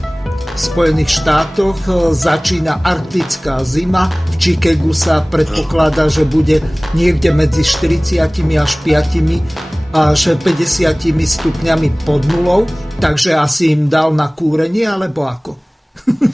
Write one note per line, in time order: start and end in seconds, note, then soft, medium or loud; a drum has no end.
0.00 0.27 F#1 loud
0.00 2.75 C#3 medium
0.00 6.39 F#3 medium
0.00 6.39 B3 medium
0.00 6.39 E4 medium
0.00 6.40 A4 medium
0.00 0.24 E5 medium
0.26 0.50 B1 medium
0.26 0.38 B4 medium
0.26 kick loud
0.41 closed hi-hat soft
0.48 1.38 F#1 medium
0.48 clap medium
0.63 0.70 B4 medium
0.63 closed hi-hat soft
0.63 low bongo medium
0.71 0.95 D5 medium
0.71 low bongo soft
0.86 closed hi-hat soft
0.94 kick loud
1.09 closed hi-hat soft
1.16 1.41 E5 medium
1.16 low bongo medium
1.32 closed hi-hat soft
1.39 clap loud
1.54 closed hi-hat soft
1.62 2.07 F#1 medium
1.77 closed hi-hat soft
1.77 low bongo soft
2.00 closed hi-hat soft
2.07 kick loud
2.22 2.68 E5 medium
2.22 closed hi-hat medium
2.30 clap medium
2.45 kick loud
2.45 closed hi-hat soft
2.68 closed hi-hat soft
2.76 13.12 C#3 medium
2.76 kick loud
2.91 closed hi-hat soft
2.98 low bongo medium
3.13 closed hi-hat medium
3.21 clap medium
3.36 closed hi-hat soft
3.44 3.65 E1 medium
3.59 kick medium
3.59 closed hi-hat medium
3.66 3.91 E1 medium
3.89 5.24 E2 medium
3.89 kick loud
4.04 closed hi-hat medium
4.12 clap medium
4.27 closed hi-hat soft
4.27 low bongo medium
4.35 low bongo soft
4.50 closed hi-hat medium
4.58 kick loud
4.73 closed hi-hat soft
4.80 low bongo medium
4.95 closed hi-hat medium
5.03 clap loud
5.17 closed hi-hat soft
5.25 5.47 B1 medium
5.40 closed hi-hat medium
5.40 low bongo soft
5.48 6.16 F#1 medium
5.63 closed hi-hat soft
5.71 kick loud
5.71 low bongo medium
5.86 closed hi-hat medium
5.94 clap medium
6.08 kick loud
6.08 closed hi-hat soft
6.16 6.38 E1 loud
6.16 clap medium
6.31 closed hi-hat medium
6.39 7.06 F#1 loud
6.39 kick loud
6.39 impact medium
6.54 13.12 F#3 medium
6.54 closed hi-hat soft
6.62 low bongo medium
6.77 closed hi-hat medium
6.84 clap loud
7.00 closed hi-hat soft
7.07 7.54 C#2 loud
7.07 13.12 B3 medium
7.22 kick medium
7.22 closed hi-hat medium
7.22 low bongo soft
7.30 7.51 E5 medium
7.53 7.77 F#1 medium
7.53 7.65 B4 medium
7.53 kick loud
7.67 7.91 C#5 medium
7.67 closed hi-hat medium
7.73 8.66 C#2 medium
7.73 13.12 E4 medium
7.73 clap loud
7.89 13.12 A4 medium
7.89 closed hi-hat soft
7.89 low bongo medium
7.98 low bongo soft
8.13 closed hi-hat medium
8.21 kick loud
8.36 closed hi-hat soft
8.43 low bongo medium
8.59 closed hi-hat medium
8.66 clap loud
8.81 closed hi-hat soft
8.89 9.34 C#2 loud
8.89 9.54 F#5 medium
9.04 closed hi-hat medium
9.04 low bongo soft
9.27 closed hi-hat soft
9.35 kick loud
9.35 low bongo medium
9.50 closed hi-hat medium
9.57 clap loud
9.73 kick loud
9.73 closed hi-hat soft
9.95 closed hi-hat medium
10.03 kick loud
10.18 closed hi-hat soft
10.26 low bongo medium
10.41 closed hi-hat medium
10.49 clap loud
10.64 closed hi-hat soft
10.71 10.93 A1 loud
10.86 kick medium
10.86 closed hi-hat medium
10.86 low bongo soft
10.94 11.18 A1 medium
11.17 12.52 E1 medium
11.17 kick loud
11.32 closed hi-hat medium
11.40 clap loud
11.54 closed hi-hat soft
11.54 low bongo medium
11.62 low bongo soft
11.77 closed hi-hat medium
11.85 kick loud
12.00 closed hi-hat soft
12.07 low bongo medium
12.23 closed hi-hat medium
12.31 clap loud
12.45 closed hi-hat soft
12.53 13.00 E1 medium
12.68 closed hi-hat medium
12.68 low bongo soft
12.91 closed hi-hat soft
12.99 13.12 A1 loud
12.99 kick loud
12.99 low bongo medium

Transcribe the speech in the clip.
v Spojených štátoch e, začína arktická zima. V Chicagu sa predpokladá, že bude niekde medzi 40 až 5 až 50 stupňami pod nulou. Takže asi im dal na kúrenie, alebo ako?